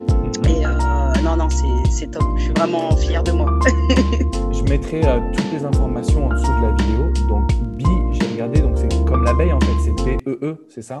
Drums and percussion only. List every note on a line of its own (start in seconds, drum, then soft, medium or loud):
0.09 kick loud
0.09 shaker medium
0.44 kick loud
0.44 closed hi-hat loud
0.80 shaker medium
1.14 cross-stick medium
1.14 snare loud
1.14 closed hi-hat medium
1.51 closed hi-hat medium
1.51 shaker medium
1.85 kick loud
1.85 closed hi-hat medium
2.21 kick medium
2.21 shaker soft
2.56 cross-stick medium
2.56 snare loud
2.56 closed hi-hat medium
2.91 kick loud
2.91 shaker medium
3.26 closed hi-hat loud
3.62 shaker medium
3.96 cross-stick medium
3.96 snare loud
3.96 closed hi-hat medium
4.33 closed hi-hat medium
4.33 shaker medium
4.67 kick loud
4.67 closed hi-hat loud
5.03 kick medium
5.03 shaker medium
5.38 cross-stick medium
5.38 snare loud
5.38 closed hi-hat medium
5.73 kick loud
5.73 shaker medium
6.08 kick loud
6.08 closed hi-hat loud
6.44 shaker medium
6.79 cross-stick medium
6.79 snare loud
6.79 closed hi-hat medium
7.16 closed hi-hat medium
7.16 shaker medium
7.49 kick loud
7.49 closed hi-hat loud
7.85 kick medium
7.85 shaker medium
8.20 cross-stick medium
8.20 snare loud
8.20 closed hi-hat medium
8.56 kick loud
8.56 shaker medium
8.91 closed hi-hat loud
9.27 shaker medium
9.61 cross-stick medium
9.61 snare loud
9.61 closed hi-hat medium
9.98 closed hi-hat medium
9.98 shaker medium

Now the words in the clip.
Mmh et euh, non, non, c'est top. Je suis vraiment fière de moi. je mettrai euh, toutes les informations en dessous de la vidéo. Donc, B, j'ai regardé, donc c'est comme l'abeille en fait, c'est B-E-E, -E, c'est ça?